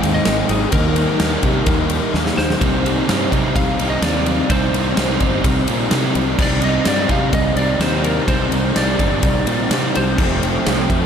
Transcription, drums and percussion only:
0.03 ride
0.25 snare, ride
0.49 ride
0.72 kick, ride
0.96 ride
1.20 snare, ride
1.43 kick, ride
1.66 kick, ride
1.90 ride
2.14 snare
2.26 snare
2.38 snare
2.50 snare
2.61 kick, ride
2.86 ride
3.09 snare, ride
3.32 kick, ride
3.56 kick, ride
3.79 ride
4.02 snare, ride
4.26 ride
4.50 kick, ride
4.74 ride
4.97 snare, ride
5.20 kick, ride
5.44 kick, ride
5.68 ride
5.91 snare, ride
6.15 ride
6.39 kick, crash
6.62 ride
6.85 snare, ride
7.09 kick, ride
7.33 kick, ride
7.57 ride
7.81 snare, ride
8.04 ride
8.28 kick, ride
8.52 ride
8.76 snare, ride
8.99 kick, ride
9.23 kick, ride
9.47 ride
9.71 snare, ride
9.95 ride
10.18 kick, crash
10.43 ride
10.66 snare, ride
10.90 kick, ride

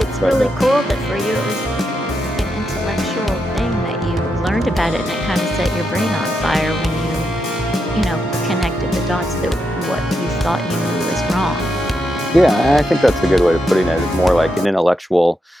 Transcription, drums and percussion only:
0.01 kick, closed hi-hat, cowbell
0.31 closed hi-hat
0.60 snare, closed hi-hat, cowbell
0.90 kick, closed hi-hat
1.19 closed hi-hat, cowbell
1.35 closed hi-hat
1.50 closed hi-hat, cowbell
1.79 snare, closed hi-hat, cowbell
2.09 open hi-hat, cowbell
2.24 closed hi-hat
2.39 kick, closed hi-hat, cowbell
2.68 closed hi-hat
2.98 snare, closed hi-hat, cowbell
3.28 kick, closed hi-hat
3.58 kick, high tom, cowbell
3.72 high tom
3.88 cowbell
4.02 mid tom
4.17 mid tom, cowbell
4.47 floor tom, cowbell
4.62 floor tom
4.76 kick, crash, cowbell
5.06 closed hi-hat
5.36 snare, closed hi-hat, tambourine, cowbell
5.66 kick, closed hi-hat
5.95 closed hi-hat, cowbell
6.25 closed hi-hat, cowbell
6.55 snare, closed hi-hat, tambourine, cowbell
6.85 kick, open hi-hat
7.14 closed hi-hat, cowbell
7.44 closed hi-hat
7.74 snare, closed hi-hat, tambourine, cowbell
8.03 kick, closed hi-hat
8.33 closed hi-hat, cowbell
8.63 kick, closed hi-hat, cowbell
8.92 snare, closed hi-hat, tambourine, cowbell
9.22 open hi-hat
9.37 closed hi-hat
9.52 kick, closed hi-hat, cowbell
9.81 closed hi-hat
10.11 snare, closed hi-hat, tambourine, cowbell
10.41 kick, closed hi-hat
10.70 closed hi-hat, cowbell
10.85 closed hi-hat
11.00 closed hi-hat, cowbell
11.30 snare, closed hi-hat, tambourine, cowbell
11.60 open hi-hat
11.89 kick, closed hi-hat, cowbell
12.19 closed hi-hat
12.48 snare, closed hi-hat, tambourine, cowbell
12.78 kick, closed hi-hat
13.08 kick, closed hi-hat, cowbell
13.38 kick, closed hi-hat, cowbell
13.67 snare, closed hi-hat, tambourine, cowbell
13.97 open hi-hat
14.13 closed hi-hat
14.27 kick, closed hi-hat, cowbell
14.57 closed hi-hat

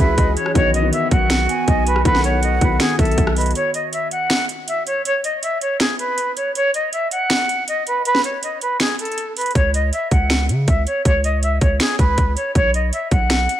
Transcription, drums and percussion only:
0.18 kick, closed hi-hat
0.37 closed hi-hat
0.46 cross-stick
0.55 kick, closed hi-hat
0.74 closed hi-hat
0.93 closed hi-hat
1.11 kick, closed hi-hat
1.30 finger snap, snare, closed hi-hat
1.49 closed hi-hat
1.68 kick, closed hi-hat
1.87 closed hi-hat
1.96 cross-stick
2.05 kick, closed hi-hat
2.15 snare
2.24 closed hi-hat
2.43 closed hi-hat
2.61 kick, closed hi-hat
2.80 finger snap, snare, closed hi-hat
2.99 kick, closed hi-hat
3.05 closed hi-hat
3.12 closed hi-hat
3.18 kick, closed hi-hat
3.27 cross-stick
3.36 closed hi-hat, open hi-hat
3.41 closed hi-hat
3.46 closed hi-hat
3.51 closed hi-hat
3.55 closed hi-hat
3.74 closed hi-hat
3.93 closed hi-hat
4.11 closed hi-hat
4.30 finger snap, snare, closed hi-hat
4.49 closed hi-hat
4.68 closed hi-hat
4.87 closed hi-hat
5.05 closed hi-hat
5.24 closed hi-hat
5.43 closed hi-hat
5.61 closed hi-hat
5.80 finger snap, snare, closed hi-hat
5.99 closed hi-hat
6.18 closed hi-hat
6.37 closed hi-hat
6.55 closed hi-hat
6.74 closed hi-hat
6.93 closed hi-hat
7.11 closed hi-hat
7.30 finger snap, snare, closed hi-hat
7.49 closed hi-hat
7.68 closed hi-hat
7.87 closed hi-hat
8.05 closed hi-hat
8.15 snare
8.24 closed hi-hat
8.43 closed hi-hat
8.61 closed hi-hat
8.80 finger snap, snare, closed hi-hat
8.99 closed hi-hat
9.05 closed hi-hat
9.12 closed hi-hat
9.18 closed hi-hat
9.37 closed hi-hat, open hi-hat
9.41 closed hi-hat
9.46 closed hi-hat
9.51 closed hi-hat
9.55 kick, closed hi-hat
9.74 closed hi-hat
9.93 closed hi-hat
10.11 kick, closed hi-hat
10.30 finger snap, snare, closed hi-hat
10.49 closed hi-hat
10.68 kick, closed hi-hat
10.87 closed hi-hat
11.05 kick, closed hi-hat
11.24 closed hi-hat
11.43 closed hi-hat
11.61 kick, closed hi-hat
11.80 finger snap, snare, closed hi-hat
11.99 kick, closed hi-hat
12.18 kick, closed hi-hat
12.37 closed hi-hat
12.55 kick, closed hi-hat
12.74 closed hi-hat
12.93 closed hi-hat
13.11 kick, closed hi-hat
13.30 finger snap, snare, closed hi-hat
13.49 closed hi-hat

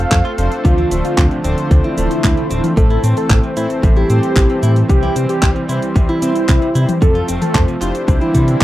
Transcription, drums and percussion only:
0.12 kick, clap, closed hi-hat, cabasa
0.25 closed hi-hat
0.38 closed hi-hat, cabasa
0.52 closed hi-hat, cabasa
0.65 kick, closed hi-hat, cabasa
0.78 closed hi-hat, high tom
0.91 closed hi-hat, cabasa
1.05 closed hi-hat, cabasa
1.18 kick, clap, closed hi-hat, cabasa
1.31 closed hi-hat
1.44 closed hi-hat, cabasa
1.58 closed hi-hat, cabasa
1.71 kick, closed hi-hat, cabasa
1.84 closed hi-hat
1.98 closed hi-hat, cabasa
2.11 closed hi-hat, cabasa
2.24 kick, clap, closed hi-hat, cabasa
2.37 closed hi-hat
2.51 closed hi-hat, cabasa
2.64 closed hi-hat, high tom, cabasa
2.77 kick, closed hi-hat, cabasa
2.90 closed hi-hat
3.04 closed hi-hat, cabasa
3.17 closed hi-hat, cabasa
3.30 kick, clap, closed hi-hat, cabasa
3.43 closed hi-hat
3.57 closed hi-hat, cabasa
3.70 closed hi-hat, cabasa
3.83 kick, closed hi-hat, cabasa
3.96 closed hi-hat
4.10 closed hi-hat, cabasa
4.23 closed hi-hat, cabasa
4.36 kick, clap, closed hi-hat, cabasa
4.50 closed hi-hat
4.63 closed hi-hat, cabasa
4.76 closed hi-hat, cabasa
4.89 kick, closed hi-hat, cabasa
5.03 closed hi-hat, high tom
5.16 closed hi-hat, cabasa
5.29 closed hi-hat, cabasa
5.43 kick, clap, closed hi-hat, cabasa
5.56 closed hi-hat
5.69 closed hi-hat, cabasa
5.82 closed hi-hat, cabasa
5.96 kick, closed hi-hat, cabasa
6.09 closed hi-hat
6.22 closed hi-hat, cabasa
6.35 closed hi-hat, cabasa
6.49 kick, clap, closed hi-hat, cabasa
6.62 closed hi-hat
6.75 closed hi-hat, cabasa
6.89 closed hi-hat, high tom, cabasa
7.02 kick, closed hi-hat, cabasa
7.15 closed hi-hat
7.28 closed hi-hat, cabasa
7.42 closed hi-hat, high tom, cabasa
7.55 kick, clap, closed hi-hat, cabasa
7.68 closed hi-hat, cabasa
7.82 clap, closed hi-hat, cabasa
7.95 closed hi-hat, cabasa
8.08 kick, closed hi-hat, cabasa
8.21 closed hi-hat
8.35 kick, closed hi-hat, cabasa
8.48 closed hi-hat, cabasa

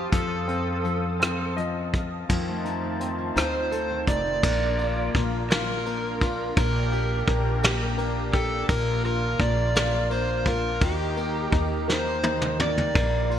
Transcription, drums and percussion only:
0.12 kick, closed hi-hat
0.48 closed hi-hat
0.85 closed hi-hat
1.21 cross-stick, closed hi-hat
1.58 closed hi-hat
1.94 kick, closed hi-hat
2.29 kick, crash
2.65 closed hi-hat
3.01 closed hi-hat
3.37 cross-stick, closed hi-hat
3.72 closed hi-hat
4.07 kick, closed hi-hat
4.43 kick, crash
4.79 ride
5.15 kick, snare, ride
5.51 snare, ride
5.86 ride
6.21 kick, ride
6.57 kick, ride
6.92 ride
7.28 kick, ride
7.63 snare, ride
7.98 ride
8.33 kick, ride
8.69 kick, ride
9.04 ride
9.39 kick, ride
9.75 snare, ride
10.11 ride
10.46 kick, ride
10.81 kick, ride
11.17 ride
11.52 kick, ride
11.89 snare
12.23 high tom
12.42 mid tom
12.60 mid tom
12.78 floor tom
12.95 kick, crash
13.31 ride

